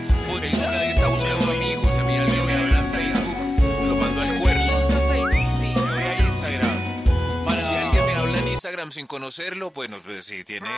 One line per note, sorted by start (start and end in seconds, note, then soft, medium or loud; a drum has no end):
0.08 0.31 E2 medium
0.08 0.77 E2 medium
0.08 0.31 B2 medium
0.08 0.31 E3 medium
0.08 0.30 G#3 medium
0.08 0.29 B3 medium
0.08 0.28 E4 loud
0.08 0.51 G#4 medium
0.08 kick loud
0.08 snare soft
0.21 snare soft
0.30 0.51 E3 soft
0.30 0.52 G#3 medium
0.30 0.53 B3 medium
0.30 0.52 E4 medium
0.30 snare soft
0.52 0.74 E3 medium
0.52 0.75 G#3 medium
0.52 0.73 B3 medium
0.52 0.72 E4 medium
0.52 0.99 E5 loud
0.52 snare loud
0.52 hi-hat pedal medium
0.74 0.95 E3 soft
0.74 0.96 G#3 soft
0.74 0.96 B3 soft
0.74 0.96 E4 soft
0.74 snare soft
0.86 snare soft
0.95 1.64 B1 medium
0.95 1.18 E2 medium
0.95 1.18 B2 medium
0.95 1.18 E3 medium
0.95 1.19 G#3 medium
0.95 1.17 B3 medium
0.95 1.16 E4 medium
0.95 1.19 C#5 loud
0.95 kick loud
0.95 snare soft
1.08 snare soft
1.17 1.38 E3 soft
1.17 1.39 G#3 medium
1.17 1.40 B3 medium
1.17 1.40 E4 medium
1.17 1.39 B4 medium
1.17 snare soft
1.40 1.62 E3 medium
1.40 1.62 G#3 medium
1.40 1.61 B3 medium
1.40 1.60 E4 medium
1.40 1.81 B4 loud
1.40 snare loud
1.40 hi-hat pedal loud
1.61 1.83 E3 soft
1.61 1.84 G#3 soft
1.61 1.83 B3 soft
1.61 1.83 E4 medium
1.61 snare soft
1.73 snare soft
1.82 2.51 B1 loud
1.82 2.05 B2 medium
1.82 2.05 F#3 medium
1.82 2.06 B3 medium
1.82 2.05 C#4 medium
1.82 2.03 F#4 medium
1.82 3.10 C#5 medium
1.82 kick loud
1.82 snare soft
1.94 snare soft
2.05 2.27 B3 soft
2.05 2.28 C#4 medium
2.05 2.27 F#4 medium
2.05 snare soft
2.27 2.49 F#3 medium
2.27 2.49 B3 medium
2.27 2.49 C#4 medium
2.27 2.47 F#4 medium
2.27 snare loud
2.27 hi-hat pedal medium
2.49 2.71 B3 soft
2.49 2.71 C#4 medium
2.49 2.70 E4 medium
2.49 2.71 F#4 soft
2.49 snare soft
2.60 snare soft
2.70 3.39 F#1 medium
2.70 2.92 B2 medium
2.70 2.93 F#3 loud
2.70 2.93 B3 medium
2.70 2.92 C#4 medium
2.70 2.93 C#4 medium
2.70 2.91 F#4 medium
2.70 kick loud
2.70 snare soft
2.82 snare soft
2.93 3.14 B3 medium
2.93 3.14 C#4 medium
2.93 3.14 E4 medium
2.93 3.14 F#4 medium
2.93 snare soft
3.14 3.36 F#3 medium
3.14 3.46 B3 medium
3.14 3.36 B3 medium
3.14 3.36 C#4 medium
3.14 3.34 F#4 medium
3.14 snare loud
3.14 hi-hat pedal medium
3.35 3.58 B3 soft
3.35 3.58 C#4 medium
3.35 3.57 F#4 medium
3.35 snare soft
3.57 4.25 F#1 medium
3.57 3.79 F#2 medium
3.57 3.80 C#3 medium
3.57 3.80 F#3 medium
3.57 3.79 A3 medium
3.57 3.78 C#4 loud
3.57 3.77 F#4 medium
3.57 4.04 C#5 loud
3.57 kick loud
3.57 snare soft
3.69 snare soft
3.78 3.99 F#3 soft
3.78 4.00 A3 soft
3.78 4.01 C#4 medium
3.78 4.01 F#4 medium
3.78 snare soft
4.00 4.22 F#3 medium
4.00 4.23 A3 medium
4.00 4.23 C#4 medium
4.00 4.21 F#4 medium
4.00 4.44 G#5 loud
4.00 snare loud
4.00 hi-hat pedal medium
4.22 4.44 F#3 soft
4.22 4.45 A3 soft
4.22 4.45 C#4 soft
4.22 4.44 F#4 medium
4.22 snare soft
4.34 snare soft
4.44 5.13 C#2 medium
4.44 4.66 F#2 medium
4.44 4.67 C#3 medium
4.44 4.67 F#3 medium
4.44 4.67 A3 medium
4.44 4.66 C#4 medium
4.44 4.65 F#4 medium
4.44 4.69 F#5 loud
4.44 kick loud
4.44 snare soft
4.56 snare soft
4.66 4.86 F#3 medium
4.66 4.88 A3 medium
4.66 4.89 C#4 medium
4.66 4.88 F#4 medium
4.66 4.89 C#5 medium
4.66 snare soft
4.88 5.10 F#3 medium
4.88 5.10 A3 medium
4.88 5.09 C#4 medium
4.88 5.08 F#4 medium
4.88 5.30 C#5 loud
4.88 snare loud
4.88 hi-hat pedal medium
5.09 5.30 F#3 soft
5.09 5.31 A3 medium
5.09 5.32 C#4 medium
5.09 5.31 F#4 medium
5.09 snare soft
5.30 6.00 B1 medium
5.30 5.53 B2 medium
5.30 5.53 F#3 medium
5.30 5.53 B3 medium
5.30 5.53 D#4 medium
5.30 5.51 F#4 medium
5.30 6.59 D#5 medium
5.30 kick loud
5.30 snare soft
5.44 snare soft
5.52 5.74 B3 soft
5.52 5.75 D#4 medium
5.52 5.75 F#4 medium
5.52 snare soft
5.74 5.96 F#3 medium
5.74 5.97 B3 medium
5.74 5.97 D#4 medium
5.74 5.95 F#4 medium
5.74 snare loud
5.74 hi-hat pedal medium
5.96 6.18 B3 soft
5.96 6.18 D#4 soft
5.96 6.18 F#4 medium
5.96 snare soft
6.18 6.87 F#2 medium
6.18 6.40 B2 medium
6.18 6.41 F#3 medium
6.18 6.41 B3 medium
6.18 6.40 D#4 medium
6.18 6.39 F#4 loud
6.18 6.61 B4 medium
6.18 kick loud
6.18 snare soft
6.30 snare soft
6.40 6.61 B3 medium
6.40 6.62 D#4 medium
6.40 6.62 F#4 medium
6.40 snare soft
6.61 6.84 F#3 medium
6.61 6.84 B3 medium
6.61 6.84 D#4 medium
6.61 6.82 F#4 medium
6.61 6.95 B4 medium
6.61 snare loud
6.61 hi-hat pedal medium
6.83 7.05 B3 soft
6.83 7.06 D#4 medium
6.83 7.05 F#4 medium
6.83 snare soft
6.95 snare soft
7.05 7.27 E2 medium
7.05 7.73 E2 medium
7.05 7.28 B2 medium
7.05 7.28 E3 medium
7.05 7.28 B3 medium
7.05 7.27 E4 medium
7.05 7.26 G#4 medium
7.05 7.47 B4 medium
7.05 kick loud
7.05 snare soft
7.17 snare soft
7.27 7.46 E3 soft
7.27 7.48 B3 soft
7.27 7.49 E4 medium
7.27 7.49 G#4 medium
7.27 snare soft
7.48 7.70 E3 medium
7.48 7.71 B3 medium
7.48 7.70 E4 medium
7.48 7.69 G#4 medium
7.48 7.91 E5 loud
7.48 snare loud
7.48 hi-hat pedal medium
7.70 7.91 E3 soft
7.70 7.92 B3 soft
7.70 7.92 E4 soft
7.70 7.92 G#4 soft
7.70 snare soft
7.82 snare soft
7.92 8.59 B1 medium
7.92 8.14 E2 medium
7.92 8.14 B2 medium
7.92 8.15 E3 medium
7.92 8.14 B3 medium
7.92 8.13 E4 medium
7.92 8.12 G#4 medium
7.92 8.14 C#5 loud
7.92 kick loud
7.92 snare soft
8.03 snare soft
8.13 8.33 E3 medium
8.13 8.35 B3 soft
8.13 8.36 E4 medium
8.13 8.36 G#4 medium
8.13 8.35 B4 medium
8.13 snare soft
8.34 8.57 E3 medium
8.34 8.58 B3 medium
8.34 8.57 E4 medium
8.34 8.56 G#4 medium
8.34 8.59 B4 medium
8.34 snare loud
8.34 hi-hat pedal loud